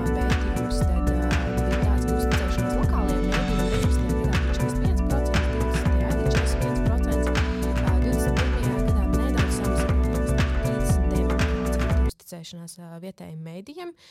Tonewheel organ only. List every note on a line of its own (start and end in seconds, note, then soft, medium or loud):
0.00 0.54 B3 medium
0.00 0.54 D4 medium
0.00 0.54 F#4 medium
0.00 0.54 A4 loud
0.56 0.66 B3 medium
0.56 0.66 D4 medium
0.56 0.66 F#4 medium
0.56 0.66 A4 loud
1.07 1.80 B3 medium
1.07 1.80 D4 medium
1.07 1.80 F#4 medium
1.07 1.80 A4 medium
1.82 2.56 B3 medium
1.82 2.56 D4 medium
1.82 2.55 F#4 medium
1.82 2.55 A4 medium
2.58 3.20 B3 medium
2.58 3.20 D4 medium
2.58 3.20 F#4 medium
2.58 3.20 A4 medium
3.23 3.30 B3 medium
3.23 3.30 D4 medium
3.23 3.30 F#4 medium
3.23 3.30 A4 medium
3.59 3.69 B3 medium
3.59 3.69 D4 medium
3.59 3.69 F#4 medium
3.59 3.69 A4 medium
3.84 4.57 B3 medium
3.84 4.57 D4 medium
3.84 4.57 F#4 medium
3.84 4.57 A4 loud
4.60 4.70 B3 medium
4.60 4.70 D4 medium
4.60 4.70 F#4 medium
4.60 4.70 A4 loud
5.10 5.83 B3 medium
5.10 5.83 D4 medium
5.10 5.83 F#4 medium
5.10 5.83 A4 medium
5.85 6.59 B3 medium
5.85 6.59 D4 medium
5.85 6.59 F#4 medium
5.85 6.59 A4 medium
6.61 7.23 B3 medium
6.61 7.23 D4 medium
6.61 7.23 F#4 medium
6.61 7.23 A4 medium
7.26 7.33 B3 medium
7.26 7.33 D4 medium
7.26 7.33 F#4 medium
7.26 7.33 A4 medium
7.62 7.72 B3 medium
7.62 7.72 D4 medium
7.62 7.72 F#4 medium
7.62 7.72 A4 medium
7.87 8.60 B3 medium
7.87 8.61 D4 medium
7.87 8.61 F#4 medium
7.87 8.61 A4 loud
8.63 8.73 B3 medium
8.63 8.73 D4 medium
8.63 8.73 F#4 medium
8.63 8.73 A4 loud
9.14 9.87 B3 medium
9.14 9.87 D4 medium
9.14 9.87 F#4 medium
9.14 9.87 A4 medium
9.89 10.62 B3 medium
9.89 10.62 D4 medium
9.89 10.62 F#4 medium
9.89 10.62 A4 medium
10.65 11.26 B3 medium
10.65 11.26 D4 medium
10.65 11.26 F#4 medium
10.65 11.26 A4 medium
11.30 11.37 B3 medium
11.30 11.37 D4 medium
11.30 11.37 F#4 medium
11.30 11.37 A4 medium
11.65 11.75 B3 medium
11.65 11.75 D4 medium
11.65 11.75 F#4 medium
11.65 11.75 A4 medium
11.91 12.10 B3 medium
11.91 12.10 D4 medium
11.91 12.10 F#4 medium
11.91 12.10 A4 loud